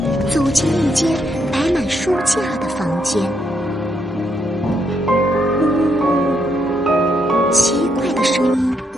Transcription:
0.03 4.62 C#2 soft
0.03 4.15 C#5 soft
0.30 0.73 G#2 soft
0.59 1.00 F3 soft
0.82 1.24 C4 soft
1.08 1.49 D#4 soft
1.34 1.75 C4 soft
1.59 2.00 D#4 soft
1.85 2.26 C4 soft
2.09 2.51 D#4 soft
2.09 4.61 F5 soft
2.09 4.63 C6 soft
2.15 4.64 D#6 soft
2.15 4.66 G#6 soft
2.35 2.76 C4 soft
2.60 3.01 D#4 soft
2.85 3.27 C4 soft
3.11 3.53 G#2 soft
3.37 3.80 F3 soft
3.64 4.06 G#2 soft
3.89 4.32 F3 soft
4.15 4.56 G#2 soft
4.39 4.64 F3 soft
4.62 8.55 F#1 soft
4.62 8.55 F#2 soft
4.88 5.26 G#4 soft
5.08 5.47 A#3 soft
5.08 5.97 C5 medium
5.08 6.01 C6 medium
5.35 5.71 G#4 soft
5.57 5.94 C#4 soft
5.79 6.16 G#4 soft
6.01 6.39 F3 soft
6.01 6.86 C#5 medium
6.01 6.89 C#6 medium
6.25 6.60 G#4 soft
6.47 6.82 C#4 soft
6.69 7.03 G#4 soft
6.86 7.24 F3 soft
6.86 7.28 D#5 medium
6.86 7.31 D#6 medium
7.11 7.45 G#4 soft
7.30 7.67 A#3 soft
7.30 8.14 C#5 medium
7.30 8.17 C#6 medium
7.51 7.87 G#4 soft
7.74 8.09 C#4 soft
7.96 8.18 C4 soft
8.17 8.53 C#4 soft
8.17 8.55 C5 soft
8.17 8.55 C6 medium
8.41 8.55 G#4 soft

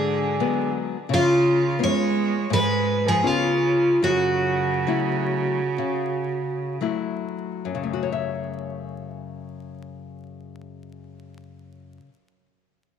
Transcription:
0.00 0.37 G#2 medium
0.00 0.71 D3 medium
0.00 0.71 G#4 medium
0.40 0.96 F#3 medium
0.40 0.96 G#3 soft
0.40 0.97 B3 medium
1.09 1.77 C#3 medium
1.09 1.76 C#3 medium
1.14 1.78 F4 medium
1.79 2.48 G#3 medium
1.79 2.36 B3 medium
1.79 2.36 C#4 soft
1.79 2.36 F4 medium
1.84 2.53 C#5 medium
2.50 3.22 G#2 medium
2.50 3.03 G#3 medium
2.50 3.09 B4 loud
3.06 3.27 F3 medium
3.06 3.27 G#4 medium
3.23 4.03 C#3 medium
3.23 3.87 B3 soft
3.23 3.87 C#4 soft
3.23 3.88 F4 medium
3.23 4.03 F4 medium
4.03 4.85 F#2 medium
4.03 6.77 C#3 medium
4.03 6.77 F#4 medium
4.87 5.60 F#3 medium
4.87 5.61 A3 soft
4.87 5.61 E4 medium
5.78 6.78 C#3 medium
6.81 7.68 F#3 soft
6.81 7.69 A3 soft
6.81 7.69 E4 medium
7.65 11.98 F#2 soft
7.75 12.08 C#3 soft
7.83 12.17 A3 soft
7.93 8.12 F#4 soft
8.03 12.36 C#5 soft
8.12 12.46 E5 medium

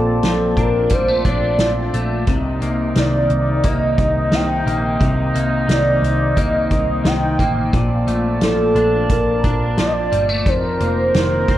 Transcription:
0.00 0.19 A#1 medium
0.00 2.28 A#2 medium
0.00 0.23 F3 soft
0.00 2.23 C4 medium
0.00 0.57 D4 medium
0.00 2.24 F4 medium
0.00 0.62 A4 medium
0.00 2.24 D5 medium
0.00 2.24 A5 medium
0.23 0.53 A#1 medium
0.23 1.59 F3 medium
0.23 snare medium
0.23 closed hi-hat medium
0.57 0.87 A#1 medium
0.57 1.25 D4 medium
0.57 0.95 A#4 medium
0.57 kick medium
0.57 closed hi-hat soft
0.90 1.21 A#1 medium
0.90 1.08 G3 medium
0.90 1.30 C5 loud
0.90 kick medium
0.90 closed hi-hat medium
1.08 1.93 A3 soft
1.25 1.55 A#1 medium
1.25 3.00 D4 medium
1.25 1.95 D5 medium
1.25 kick medium
1.25 closed hi-hat soft
1.58 1.89 A#1 medium
1.58 2.35 F3 soft
1.58 snare medium
1.58 closed hi-hat medium
1.94 2.24 A#1 medium
1.94 2.35 A3 soft
1.94 closed hi-hat medium
2.27 2.58 C2 medium
2.27 7.69 C3 medium
2.27 4.99 C3 medium
2.27 7.69 A#3 medium
2.27 10.42 C4 medium
2.27 7.69 D#4 medium
2.27 kick medium
2.27 closed hi-hat soft
2.62 2.92 C2 medium
2.62 3.64 A#3 medium
2.62 closed hi-hat medium
2.96 3.27 C2 medium
2.96 4.31 D#3 medium
2.96 3.69 D5 medium
2.96 snare loud
2.96 closed hi-hat medium
3.30 3.60 C2 medium
3.30 closed hi-hat soft
3.64 3.94 C2 medium
3.64 4.66 A#3 medium
3.64 4.36 D#5 medium
3.64 kick medium
3.64 closed hi-hat medium
3.98 4.28 C2 medium
3.98 kick medium
3.98 closed hi-hat soft
4.32 4.62 C2 medium
4.32 5.67 D#3 soft
4.32 5.02 G5 medium
4.32 snare loud
4.32 closed hi-hat medium
4.66 4.96 A#1 medium
4.66 5.34 A#3 soft
4.66 closed hi-hat medium
5.00 5.30 C2 medium
5.00 7.73 C3 medium
5.00 kick medium
5.00 closed hi-hat soft
5.34 5.65 C2 medium
5.34 6.36 A#3 medium
5.34 closed hi-hat medium
5.68 5.99 C2 medium
5.68 7.03 D#3 medium
5.68 6.40 D5 medium
5.68 snare medium
5.68 closed hi-hat medium
6.02 6.32 C2 medium
6.02 closed hi-hat medium
6.37 6.67 C2 medium
6.37 7.39 A#3 medium
6.37 7.08 D#5 medium
6.37 kick medium
6.37 closed hi-hat medium
6.71 7.01 C2 loud
6.71 kick medium
6.71 closed hi-hat soft
7.05 7.35 C2 loud
7.05 7.80 D#3 soft
7.05 7.74 G5 medium
7.05 snare loud
7.05 closed hi-hat medium
7.39 7.69 A1 medium
7.39 8.07 A#3 medium
7.39 kick medium
7.39 closed hi-hat soft
7.73 8.03 A#1 medium
7.73 10.46 A#2 medium
7.73 10.43 F4 medium
7.73 10.43 D5 medium
7.73 10.43 A5 medium
7.73 kick medium
7.73 closed hi-hat soft
8.07 8.37 A#1 medium
8.07 9.10 A3 medium
8.07 closed hi-hat medium
8.41 8.71 A#1 medium
8.41 9.77 F3 medium
8.41 9.12 A4 medium
8.41 snare loud
8.41 closed hi-hat medium
8.75 9.05 A#1 medium
8.75 9.43 D4 medium
8.75 closed hi-hat soft
9.09 9.40 A#1 medium
9.09 9.78 A#4 medium
9.09 kick medium
9.09 closed hi-hat medium
9.44 9.74 A#1 medium
9.44 10.53 D4 medium
9.44 kick medium
9.44 closed hi-hat soft
9.78 10.08 A#1 medium
9.78 11.14 F3 medium
9.78 9.88 D5 medium
9.78 snare medium
9.78 closed hi-hat medium
9.87 9.94 D#5 medium
9.93 10.50 D5 loud
10.12 10.46 G1 medium
10.12 10.29 G3 medium
10.12 closed hi-hat medium
10.29 10.53 A3 soft
10.46 10.76 F1 loud
10.46 11.58 F2 medium
10.46 11.58 F3 medium
10.46 11.58 C4 medium
10.46 11.58 D#4 medium
10.46 11.58 A#4 medium
10.46 11.58 C5 medium
10.46 kick medium
10.46 closed hi-hat soft
10.80 11.10 F1 medium
10.80 11.58 A#3 medium
10.80 closed hi-hat medium
11.14 11.45 F1 medium
11.14 11.58 D#3 medium
11.14 snare loud
11.14 closed hi-hat medium
11.48 11.58 F1 medium
11.48 11.58 C4 medium
11.48 kick medium
11.48 closed hi-hat soft

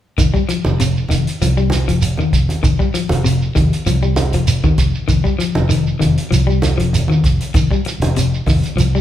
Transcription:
0.18 0.32 F1 medium
0.18 0.27 D#3 medium
0.18 kick medium
0.18 closed hi-hat medium
0.18 shekere medium
0.34 0.42 G3 medium
0.34 kick medium
0.34 shekere soft
0.49 0.66 F3 medium
0.49 muted fingered electric bass stroke soft
0.49 closed hi-hat soft
0.49 shekere medium
0.65 1.04 F1 medium
0.65 high conga medium
0.65 shekere soft
0.79 0.97 C3 medium
0.79 closed hi-hat medium
0.79 shekere medium
0.97 shekere soft
1.09 1.24 F1 medium
1.09 1.27 D#3 medium
1.09 closed hi-hat soft
1.09 high conga medium
1.09 shekere medium
1.27 closed hi-hat soft
1.27 shekere soft
1.41 1.90 C2 medium
1.41 1.51 F3 medium
1.41 closed hi-hat medium
1.41 shekere medium
1.57 1.75 G3 medium
1.57 shekere soft
1.70 closed hi-hat soft
1.70 high conga medium
1.70 shekere medium
1.88 2.14 F1 medium
1.88 2.05 F3 medium
1.88 closed hi-hat soft
1.88 shekere soft
2.02 closed hi-hat medium
2.02 shekere medium
2.17 2.36 D#3 medium
2.17 high conga medium
2.17 shekere soft
2.33 2.47 F1 medium
2.33 kick medium
2.33 closed hi-hat soft
2.33 shekere medium
2.49 closed hi-hat soft
2.49 high conga medium
2.49 shekere soft
2.63 2.77 F1 medium
2.63 2.72 D#3 medium
2.63 kick medium
2.63 closed hi-hat medium
2.63 shekere medium
2.79 2.88 G3 medium
2.79 kick medium
2.79 shekere soft
2.93 3.12 F3 medium
2.93 muted fingered electric bass stroke soft
2.93 closed hi-hat soft
2.93 shekere medium
3.09 3.49 F1 medium
3.09 closed hi-hat soft
3.09 high conga medium
3.09 shekere soft
3.24 3.42 C3 medium
3.24 closed hi-hat medium
3.24 shekere medium
3.42 shekere soft
3.55 3.70 F1 medium
3.55 3.73 D#3 medium
3.55 kick medium
3.55 closed hi-hat soft
3.55 high conga medium
3.55 shekere medium
3.73 closed hi-hat soft
3.73 shekere soft
3.86 4.34 C2 medium
3.86 3.96 F3 medium
3.86 closed hi-hat medium
3.86 shekere medium
4.03 4.20 G3 medium
4.03 shekere soft
4.16 closed hi-hat soft
4.16 high conga medium
4.16 shekere medium
4.33 4.59 F1 medium
4.33 4.52 F3 medium
4.33 closed hi-hat soft
4.33 shekere soft
4.47 closed hi-hat medium
4.47 shekere medium
4.64 4.82 D#3 medium
4.64 kick medium
4.64 high conga medium
4.64 shekere soft
4.78 4.92 F1 medium
4.78 kick medium
4.78 closed hi-hat soft
4.78 shekere medium
4.95 shekere soft
5.08 5.24 F1 medium
5.08 5.18 D#3 medium
5.08 kick medium
5.08 closed hi-hat medium
5.08 shekere medium
5.24 5.33 G3 medium
5.24 kick medium
5.24 shekere soft
5.39 5.57 F3 medium
5.39 muted fingered electric bass stroke soft
5.39 closed hi-hat soft
5.39 shekere medium
5.55 5.94 F1 medium
5.55 high conga medium
5.55 shekere soft
5.69 5.87 D#3 medium
5.69 closed hi-hat medium
5.69 shekere medium
5.87 shekere soft
5.99 6.16 F1 medium
5.99 6.18 D#3 medium
5.99 closed hi-hat soft
5.99 high conga medium
5.99 shekere medium
6.18 closed hi-hat soft
6.18 shekere soft
6.31 6.80 C2 medium
6.31 6.41 F3 medium
6.31 closed hi-hat medium
6.31 shekere medium
6.47 6.65 G3 medium
6.47 shekere soft
6.62 closed hi-hat soft
6.62 high conga medium
6.62 shekere medium
6.78 7.05 F1 medium
6.78 6.96 F3 medium
6.78 closed hi-hat soft
6.78 shekere soft
6.93 closed hi-hat medium
6.93 high conga medium
6.93 shekere medium
7.08 7.27 D#3 medium
7.08 high conga medium
7.08 shekere soft
7.24 7.38 F1 medium
7.24 kick medium
7.24 closed hi-hat soft
7.24 shekere medium
7.40 closed hi-hat medium
7.40 shekere soft
7.54 7.69 F1 medium
7.54 7.64 D#3 medium
7.54 kick medium
7.54 closed hi-hat medium
7.54 shekere medium
7.71 7.80 G3 medium
7.71 kick medium
7.71 shekere soft
7.85 muted fingered electric bass stroke soft
7.85 muted clean electric guitar stroke medium
7.85 closed hi-hat soft
7.85 shekere medium
8.00 8.39 F1 medium
8.00 closed hi-hat soft
8.00 high conga medium
8.00 shekere soft
8.16 8.34 C3 medium
8.16 closed hi-hat medium
8.16 shekere medium
8.34 shekere soft
8.46 8.61 F1 medium
8.46 8.65 D#3 medium
8.46 kick medium
8.46 open hi-hat medium
8.46 high conga medium
8.46 shekere medium
8.63 closed hi-hat soft
8.63 shekere soft
8.76 9.01 C2 medium
8.76 8.87 F3 medium
8.76 closed hi-hat medium
8.80 shekere medium
8.95 9.01 G3 medium
8.95 shekere soft

